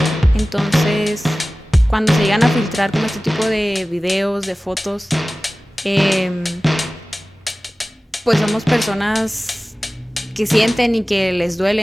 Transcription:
\new DrumStaff \with { instrumentName = "Drums" } \drummode { \time 4/4 \tempo 4 = 89 hh16 bd16 hh16 sn16 <hh sn>8 hh16 sn16 hh8 <hh bd>8 <hh sn>16 hh16 <hh sn>8 | hh16 sn16 hh16 sn16 hh8 hh8 hh8 hh8 hh8 <hh sn>16 hh16 | hh8 hh16 sn16 hh8 hh16 sn16 hh8 hh8 hh16 hh16 hh8 | hh16 sn16 hh16 sn16 hh8 hh8 hh8 hh8 hh8 <hh sn>16 hh16 | }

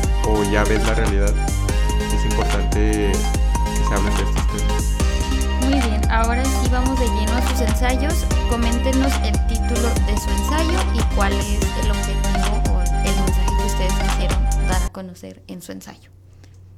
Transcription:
<<
  \new Staff \with { instrumentName = "Digital synth lead" } { \time 4/4 \key c \minor \tempo 4 = 145 bes''8. bes''8. bes''16 g''4.~ g''16 c'''16 r16 | bes''8. bes''8. bes''16 bes''4.~ bes''16 c'''16 r16 | bes''8. bes''8. bes''16 bes''4 c'''8 bes''8. | bes''8. bes''8. bes''16 g''4.~ g''16 c'''16 r16 |
bes''8. bes''8. bes''16 g''4.~ g''16 c'''16 r16 | bes''8. bes''8. bes''16 g''4.~ g''16 c'''16 r16 | bes''8. bes''8. bes''16 g''4 c'''8 bes''8. | bes''8. bes''8. bes''16 g''4.~ g''16 c'''16 r16 |
bes''8. bes''8. bes''16 g''4.~ g''16 c'''16 r16 | }
  \new Staff \with { instrumentName = "Kalimba" } { \time 4/4 \key c \minor r8 bes''16 r4 g''16 g''16 d''4. r16 | r4. r16 f''16 r8 g''16 r4 g''16 | r8 bes''16 r8 c'''4 r4. r16 | r4. r16 f''16 r8 g''16 r4 g''16 |
r8 bes''16 r4 g''16 g''16 ees''4. r16 | r4. r16 f''16 r8 g''16 r4 g''16 | r8 bes''16 r8 c'''4 r4. r16 | r4. r16 f''16 r8 g''16 r4 g''16 |
r8 bes''16 r4 g''16 g''16 d''4. r16 | }
  \new Staff \with { instrumentName = "Supersaw synth" } { \time 4/4 \key c \minor <g g' d'' f'' bes''>8. <g g' d'' f'' bes''>8. <g g' d'' f'' bes''>16 <g g' d'' f'' g''>4.~ <g g' d'' f'' g''>16 <g g' d'' f'' c'''>16 r16 | <aes aes' c'' g'' bes''>8. <aes aes' c'' g'' bes''>8. <aes aes' c'' g'' bes''>16 <aes aes' c'' g'' bes''>4.~ <aes aes' c'' g'' bes''>16 <aes aes' c'' g'' c'''>16 r16 | <aes aes' c'' g'' bes''>8. <aes aes' c'' g'' bes''>8. <aes aes' c'' g'' bes''>16 <aes aes' c'' g'' bes''>4 <aes aes' c'' g'' c'''>8 <aes aes' c'' g'' bes''>8. | <c' g' d'' ees'' bes''>8. <c' g' d'' ees'' bes''>8. <c' g' d'' ees'' bes''>16 <c' g' d'' ees'' g''>4.~ <c' g' d'' ees'' g''>16 <c' g' d'' ees'' c'''>16 r16 |
<c' g' d'' ees'' bes''>8. <c' g' d'' ees'' bes''>8. <c' g' d'' ees'' bes''>16 <c' g' d'' ees'' g''>4.~ <c' g' d'' ees'' g''>16 <c' g' d'' ees'' c'''>16 r16 | <c' g' d'' ees'' bes''>8. <c' g' d'' ees'' bes''>8. <c' g' d'' ees'' bes''>16 <c' g' d'' ees'' g''>4.~ <c' g' d'' ees'' g''>16 <c' g' d'' ees'' c'''>16 r16 | <c' g' d'' ees'' bes''>8. <c' g' d'' ees'' bes''>8. <c' g' d'' ees'' bes''>16 <c' g' d'' ees'' g''>4 <c' g' d'' ees'' c'''>8 <c' g' d'' ees'' bes''>8. | <g g' d'' f'' bes''>8. <g g' d'' f'' bes''>8. <g g' d'' f'' bes''>16 <g g' d'' f'' g''>4.~ <g g' d'' f'' g''>16 <g g' d'' f'' c'''>16 r16 |
<g g' d'' f'' bes''>8. <g g' d'' f'' bes''>8. <g g' d'' f'' bes''>16 <g g' d'' f'' g''>4.~ <g g' d'' f'' g''>16 <g g' d'' f'' c'''>16 r16 | }
  \new Staff \with { instrumentName = "Sub bass" } { \clef bass \time 4/4 \key c \minor g,,8. g,,8. g,,16 g,,4.~ g,,16 g,8 | aes,,8. aes,,8. aes,,16 aes,,4.~ aes,,16 aes,,8 | aes,,8. aes,,8. aes,,16 aes,,4 aes,,8 aes,,8. | c,8. c,8. c,16 c,4.~ c,16 c,8 |
c,8. c,8. c,16 c,4.~ c,16 c,8 | c,8. c,8. c,16 c,4.~ c,16 c,8 | c,8. c,8. c,16 c,4 c,8 c,8. | g,,8. g,,8. g,,16 g,,4.~ g,,16 g,,8 |
g,,8. g,,8. g,,16 g,,4.~ g,,16 g,,8 | }
  \new DrumStaff \with { instrumentName = "Drums" } \drummode { \time 4/4 <hh bd>8 <hh bd>8 hh8 hh16 ss16 <hc hh>8 <hc hh bd>8 hh8 <hho bd>8 | <hh bd>8 <hh bd>8 hh8 hh16 ss16 <hc hh>8 <hh bd>8 hh8 hho8 | <hh bd>8 <hh bd>8 hh8 hh16 ss16 <hc hh>8 <hc hh bd>8 hh8 <hho bd>8 | <cymc hh bd>8 <hh bd>8 hh8 hh16 ss16 <hc hh>8 <hh bd>8 hh8 hho8 |
<hh bd>8 <hh bd>8 hh8 hh16 ss16 <hc hh>8 <hc hh bd>8 hh8 <hho bd>8 | <hh bd>8 <hh bd>8 hh8 hh16 ss16 <hc hh>8 <hh bd>8 hh8 hho8 | <hh bd>8 <hh bd>8 hh8 hh16 ss16 <hc hh>8 <hc hh bd>8 hh8 <hho bd>8 | <hh bd>8 <hh bd>8 hh8 hh16 ss16 <hc hh>8 <hh bd>8 hh8 hho8 |
<hh bd>8 <hh bd>8 hh8 hh16 ss16 <hc hh>8 <hc hh bd>8 hh8 <hho bd>8 | }
>>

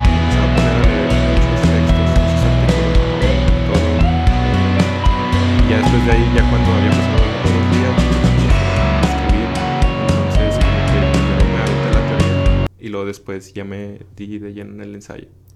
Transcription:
<<
  \new Staff \with { instrumentName = "Clean electric guitar" } { \time 4/4 \key fis \mixolydian \tempo 4 = 114 gis''4 e''8 cis''8 cis''4. e''8~ | e''8 r8 b'4 cis''4 cis''8 fis''8~ | fis''4 d''8 b''4. gis''8 gis''8~ | gis''4 e''8 d''4. d''4 |
e''4 fis''4 fis''8 cis''4 dis''8 | e''8. cis''16 cis''8 ais'4 r8 cis''4 | }
  \new Staff \with { instrumentName = "Overdriven electric guitar" } { \time 4/4 \key fis \mixolydian <e, b, e b e' gis'>1~ | <e, b, e b e' gis'>1 | <b, fis b d' fis'>1~ | <b, fis b d' fis'>1 |
<fis, cis e ais cis' fis'>1 | <fis, cis e ais cis' fis'>1 | }
  \new Staff \with { instrumentName = "Distorted electric guitar" } { \clef bass \time 4/4 \key fis \mixolydian <e, b, e>4 <e, b, e>8 <b, e>4 <b, e>8 <e, b, e>4 | <e, b, e>4 <e, b, e>8 <b, e>4 <b, e>8 <e, b, e>4 | <b, fis b>4 <b, fis b>8 <fis b>4 <fis b>8 <b, fis b>4 | <b, fis b>4 <b, fis b>8 <fis b>4 <fis b>8 <b, fis b>4 |
<fis, cis fis>4 <fis, cis fis>4 <fis, cis fis>8 <cis fis>4 <cis fis>8 | <fis, cis fis>4 <fis, cis fis>4 <fis, cis fis>8 <cis fis>4 <cis fis>8 | }
  \new Staff \with { instrumentName = "Distorted electric guitar" } { \clef bass \time 4/4 \key fis \mixolydian <e, b, e>8 <e, b, e>8 <e, b, e>8 <e, b, e>8 <e, b, e>8 <e, b, e>8 <e, b, e>8 <e, b, e>8 | <e, b, e>8 <e, b, e>8 <e, b, e>8 <e, b, e>8 <e, b, e>8 <e, b, e>8 <e, b, e>8 <e, b, e>8 | <b, fis b>8 <b, fis b>8 <b, fis b>8 <b, fis b>8 <b, fis b>8 <b, fis b>8 <b, fis b>8 <b, fis b>8 | <b, fis b>8 <b, fis b>8 <b, fis b>8 <b, fis b>8 <b, fis b>8 <b, fis b>8 <b, fis b>8 <b, fis b>8 |
<fis, cis fis>1 | <fis, cis fis>1 | }
  \new Staff \with { instrumentName = "Fingered electric bass" } { \clef bass \time 4/4 \key fis \mixolydian e,8 b,,4. b,,4 e,8 e,8 | e,8 b,,4. b,,4 e,8 e,8 | b,,8 fis,4. fis,4 b,,8 b,,8 | b,,8 fis,4. fis,4 b,,8 b,,8 |
fis,,8 cis,2 r8 fis,8 fis,,8 | fis,,8 cis,2 r8 fis,8 fis,,8 | }
  \new DrumStaff \with { instrumentName = "Drums" } \drummode { \time 4/4 <cymc bd>8 cymc8 <cymc sn>8 <cymc bd>8 cymc8 <cymc bd>8 <cymc sn>8 <cymc bd>8 | <cymc bd>8 cymc8 <cymc sn>8 <cymc bd>8 cymc8 <cymc bd>8 <cymc sn>8 <cymc bd>8 | <cymc bd>8 cymc8 <cymc sn>8 <cymc bd>8 cymc8 <cymc bd>8 <cymc sn>8 <cymc bd>8 | <cymc bd>8 cymc8 <cymc sn>8 <cymc bd>8 sn8 sn8 sn16 sn16 sn16 sn16 |
<cymc bd>8 cymr8 <cymr sn>8 <bd cymr>8 cymr8 <bd cymr>8 <cymr sn>8 <bd cymr>8 | <bd cymr>8 cymr8 <cymr sn>8 <bd cymr>8 cymr8 <bd cymr>8 <cymr sn>8 <bd cymr>8 | }
>>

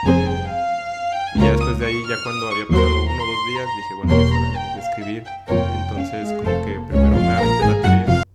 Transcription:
<<
  \new Staff \with { instrumentName = "Violin section" } { \time 3/4 \key f \minor \tempo 4 = 132 aes''8 g''8 f''4. g''16 aes''16 | \key bes \minor bes''8 ees'''8 des'''8 f'''8 ees'''8 des'''8 | c'''8. bes''16 c'''8. bes''16 bes''8 r8 | c'''8 bes''8 g''8 f''8 e''8 g''8 |
g''4 f''4 r4 | des'8 f'8 bes'8 aes'8 ges'8 f'8 | }
  \new Staff \with { instrumentName = "Violin section" } { \time 3/4 \key f \minor <aes' c''>8 r2 r8 | \key bes \minor <bes' des''>8 r2 r8 | <bes' c''>8 r2 r8 | <bes' cis''>8 r2 r8 |
<bes' des''>8 r4. <a' c''>8 r8 | des''8 f''8 bes''8 aes''8 ges''8 f''8 | }
  \new Staff \with { instrumentName = "Viola section" } { \time 3/4 \key f \minor <c' aes'>8 r2 r8 | \key bes \minor <bes f'>8 r2 r8 | <ges ges'>8 r2 r8 | <bes g'>8 r2 r8 |
<bes f'>8 r8 des'8 aes8 a8 bes8 | des'8 f'8 bes'8 aes'8 ges'8 f'8 | }
  \new Staff \with { instrumentName = "Cello section" } { \clef bass \time 3/4 \key f \minor f,4 r2 | \key bes \minor des,4 r2 | ees,4 r2 | e,4 r2 |
f,4 r4 f,4 | des,8 f,8 bes,8 aes,8 ges,8 f,8 | }
  \new Staff \with { instrumentName = "Double bass section" } { \clef bass \time 3/4 \key f \minor f,,4 r2 | \key bes \minor des,4 r2 | ees,4 r2 | e,,4 r2 |
f,,4 r4 f,,4 | des,8 f,,8 bes,,8 aes,,8 ges,,8 f,,8 | }
>>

